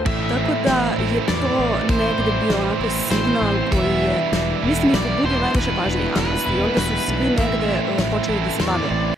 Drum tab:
CC |x-----|------|------|------|
HH |--x-x-|x-x-x-|x-x-x-|x-x-x-|
SD |--o-o-|--o-o-|--o-o-|--o-o-|
BD |o-----|o-----|o-----|o-----|

CC |------|
HH |x-x-x-|
SD |--o-o-|
BD |o-----|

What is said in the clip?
Tako da je to negde bio onako signal koji je mislim i pobudio najviše pažnje javnosti i mm. onda su svi negde uh, počeli da se bave